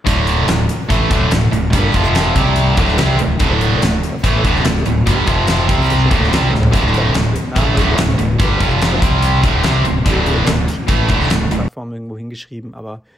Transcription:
<<
  \new Staff \with { instrumentName = "Distorted electric guitar" } { \clef bass \time 4/4 \key c \lydian \tempo 4 = 144 <d, a, d>4 <d, a,>8 r8 <a, e a>8 <d, a, d>8 <d, a,>8 <d, a,>8 | <g, d g>8 <f, c f>4 <c g c'>4 <d, a, d>8 <c g c'>8 <d, a,>8 | <d, a, d>4 <d, a,>8 r8 <a, e a>8 <d, a, d>8 <d, a,>8 <d, a,>8 | <g, d g>8 <f, c f>4 <c g c'>4 <d, a, d>8 <c g c'>8 <d, a,>8 |
<d, a, d>4 <d, a,>8 r8 <a, e a>8 <d, a, d>8 <d, a,>8 <d, a,>8 | <g, d g>8 <f, c f>4 <c g c'>4 <d, a, d>8 <c g c'>8 <d, a,>8 | <d, a, d>4 <d, a,>8 r8 <a, e a>8 <d, a, d>8 <d, a,>8 <d, a,>8 | }
  \new Staff \with { instrumentName = "Overdriven electric guitar" } { \clef bass \time 4/4 \key c \lydian <d, a, d>4 <d, a,>8 r8 <a, e a>8 <d, a, d>8 <d, a,>8 <d, a,>8 | <g, d g>8 <f, c f>4 <c g c'>4 <d, a, d>8 <c g c'>8 <d, a,>8 | <d, a, d>4 <d, a,>8 r8 <a, e a>8 <d, a, d>8 <d, a,>8 <d, a,>8 | <g, d g>8 <f, c f>4 <c g c'>4 <d, a, d>8 <c g c'>8 <d, a,>8 |
<d, a, d>4 <d, a,>8 r8 <a, e a>8 <d, a, d>8 <d, a,>8 <d, a,>8 | <g, d g>8 <f, c f>4 <c g c'>4 <d, a, d>8 <c g c'>8 <d, a,>8 | <d, a, d>4 <d, a,>8 r8 <a, e a>8 <d, a, d>8 <d, a,>8 <d, a,>8 | }
  \new Staff \with { instrumentName = "Fingered electric bass" } { \clef bass \time 4/4 \key c \lydian d,,4 d,,8 r8 a,,8 d,,8 d,,8 d,,8 | g,,8 f,,4 c,4 d,,8 c,8 d,,8 | d,,4 d,,8 r8 a,,8 d,,8 d,,8 d,,8 | g,,8 f,,4 c,4 d,,8 c,8 d,,8 |
d,,4 d,,8 r8 a,,8 d,,8 d,,8 d,,8 | g,,8 f,,4 c,4 d,,8 c,8 d,,8 | d,,4 d,,8 r8 a,,8 d,,8 d,,8 d,,8 | }
  \new DrumStaff \with { instrumentName = "Drums" } \drummode { \time 4/4 <hh bd>8 hh8 <hh sn>8 hh8 <hh bd>8 <hh bd>8 <hh sn>8 hh8 | <hh bd>8 <hh bd>8 <hh sn>8 <hh bd>8 hh8 <hh bd>16 sn16 <hh sn>8 hh8 | <hh bd>8 hh8 <hh sn>8 hh8 <hh bd>8 <hh bd>16 sn16 <hh sn>16 sn16 hh8 | <hh bd>8 <hh bd>8 <hh sn>8 <hh bd>8 hh8 <hh bd>16 sn16 <hh sn>8 sn16 tomfh16 |
<hh bd>8 hh8 <hh sn>8 hh8 <hh bd>8 <hh bd>8 <hh sn>16 sn16 hh8 | <hh bd>8 <hh bd>8 <hh sn>8 <hh bd>8 hh8 <hh bd>8 <hh sn>8 hh8 | <hh bd>8 hh8 <hh sn>8 hh8 <hh bd>8 <hh bd>8 <hh sn>8 hh8 | }
>>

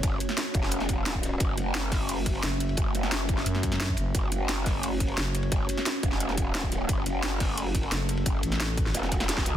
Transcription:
<<
  \new Staff \with { instrumentName = "Analog synth pad" } { \time 4/4 \key fis \minor \tempo 4 = 175 << { cis''1 | e''1~ | e''1 | cis''1~ |
cis''1 | a'1~ | a'1 | } \\ { <a cis' fis'>1~ | <a cis' fis'>1~ | <a cis' fis'>1~ | <a cis' fis'>1~ |
<a cis' fis'>1~ | <a cis' fis'>1~ | <a cis' fis'>1 | } >> }
  \new Staff \with { instrumentName = "FM bass" } { \clef bass \time 4/4 \key fis \minor r1 | r2. fis,,4 | r2 fis,4. fis,,8 | r2. fis,,4 |
r1 | r2. fis,,4 | r8 a,,4. r2 | }
  \new Staff \with { instrumentName = "Wobble bass" } { \clef bass \time 4/4 \key fis \minor fis,,8 r4 e,,2~ e,,8 | fis,,8 fis,,2~ fis,,8 r4 | fis,,8 fis,,4. r2 | fis,,8 fis,,2~ fis,,8 r4 |
fis,,8 r4 e,,2~ e,,8 | fis,,8 fis,,2~ fis,,8 r4 | fis,,8 r4. e,,4. cis,8 | }
  \new DrumStaff \with { instrumentName = "Drums" } \drummode { \time 4/4 <hh bd cymr>8 <hh cymr>16 sn16 <hh cymr sn>8 <hh bd cymr>16 sn16 <hh cymr>16 sn16 <hh bd cymr>8 <hh cymr sn>16 bd16 <hh cymr sn>8 | <hh bd cymr>8 <hh cymr>8 <hh cymr sn>8 <hh hho bd sn>8 <hh cymr>8 <hh bd cymr>16 cymr16 <hh cymr sn>8 <hh cymr>16 cymr16 | <hh bd cymr>8 <hh cymr>16 sn16 <hh cymr sn>8 <hh bd cymr>16 sn16 <hh cymr>16 sn16 <hh bd cymr>16 sn16 <hh cymr sn>16 bd16 <hh cymr>8 | <hh bd cymr>8 <hh cymr>8 <hh cymr sn>8 <hh hho bd sn>8 <hh cymr>8 <hh bd cymr>16 cymr16 <hh cymr sn>8 <hh cymr>16 cymr16 |
<hh bd cymr>8 <hh cymr>16 sn16 <hh cymr sn>8 <hh bd cymr>16 sn16 <hh cymr>16 sn16 <hh bd cymr>8 <hh cymr sn>16 bd16 <hh cymr sn>8 | <hh bd cymr>8 <hh cymr>8 <hh cymr sn>8 <hh hho bd sn>8 <hh cymr>8 <hh bd cymr>16 cymr16 <hh cymr sn>8 <hh cymr>16 cymr16 | <hh bd cymr>8 <hh cymr>16 sn16 <hh cymr sn>8 <hh bd cymr>16 sn16 <hh cymr sn>16 sn16 <hh bd cymr sn>16 <cymr sn>16 <hh sn>16 <bd cymr sn>16 <hh cymr sn>8 | }
>>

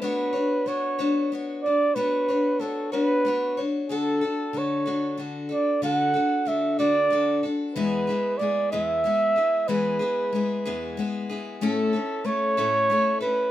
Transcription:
<<
  \new Staff \with { instrumentName = "Flugelhorn" } { \time 6/8 \key a \major \tempo 4. = 62 b'4 cis''4 r8 d''8 | b'4 a'8 b'4 r8 | a'4 cis''4 r8 d''8 | fis''4 e''8 d''4 r8 |
b'4 d''8 e''4. | b'2 r4 | a'4 cis''4. b'8 | }
  \new Staff \with { instrumentName = "Steel-string acoustic guitar" } { \time 6/8 \key a \major <b d' fis' cis''>8 <d' fis' cis''>8 <b d' fis' cis''>8 <b d' fis' cis''>8 <b d' fis' cis''>8 <d' fis'>8 | <b d' fis' cis''>8 <d' fis' cis''>8 <b d' fis' cis''>8 <b d' fis' cis''>8 <b d' fis' cis''>8 <d' fis' cis''>8 | <d d' fis' a'>8 <d' fis' a'>8 <d d' fis' a'>8 <d d' fis' a'>8 <d d' fis' a'>8 <d' fis' a'>8 | <d d' fis' a'>8 <d' fis' a'>8 <d d' fis' a'>8 <d d' fis' a'>8 <d d' fis' a'>8 <d' fis' a'>8 |
<e, e gis b e' gis'>8 <gis b e' gis'>8 <gis b e' gis'>8 <e, e gis b e' gis'>8 <gis b e' gis'>8 <gis b e' gis'>8 | <e, e gis b e' gis'>8 <gis b e' gis'>8 <gis b e' gis'>8 <e, e gis b e' gis'>8 <gis b e' gis'>8 <gis b e' gis'>8 | <a, a cis' e' a'>8 <cis' e' a'>8 <a cis' e' a'>8 <a, a cis' e' a'>8 <a cis' e' a'>8 <cis' e' a'>8 | }
>>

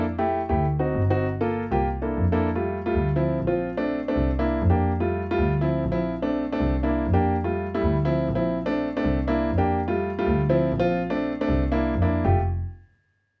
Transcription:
<<
  \new Staff \with { instrumentName = "Grand piano" } { \time 4/4 \key f \major \tempo 4 = 197 r8 <a e' g'>8. r16 <a e' g'>8 r8 <c' ees' fis'>8. r16 <c' ees' fis'>8 | r8 <bes f' a'>8. r16 <bes f' g'>8 r8 <bes d' e' a'>8. r16 <bes d' e' a'>8 | r16 <g a f'>8. r16 <g a f'>8. r16 <f c' e'>8. r16 <f c' f'>8. | r16 <a c' d'>8. r16 <a c' d'>8. r16 <bes d' e'>8. r16 <bes d' g'>8. |
r16 <g a f'>8. r16 <g a f'>8. r16 <f c' e'>8. r16 <f c' e'>8. | r16 <a c' d'>8. r16 <a c' d'>8. r16 <bes d' e'>8. r16 <bes d' g'>8. | r16 <g a f'>8. r16 <g a e'>8. r16 <f c' e'>8. r16 <f c' e'>8. | r16 <a c' d'>8. r16 <a c' d'>8. r16 <bes d' e'>8. r16 <bes d' g'>8. |
r16 <g a f'>8. r16 <g a f'>8. r16 <f c' e'>8. r16 <f c' f'>8. | r16 <a c' d'>8. r16 <a c' d'>8. r16 <bes d' e'>8. r16 <bes d' e'>8. | <a f' g'>8 r2. r8 | }
  \new Staff \with { instrumentName = "Double bass" } { \clef bass \time 4/4 \key f \major f,4. d,4. g,,4~ | g,,4. c,4. f,4~ | f,4. d,4. bes,,4~ | bes,,4. c,4. f,4~ |
f,4. d,4. bes,,4~ | bes,,4. c,4. f,4~ | f,4. d,4. bes,,4~ | bes,,4. c,4. f,4~ |
f,4. d,4. bes,,4~ | bes,,4. c,4. f,4 | f,,8 r2. r8 | }
>>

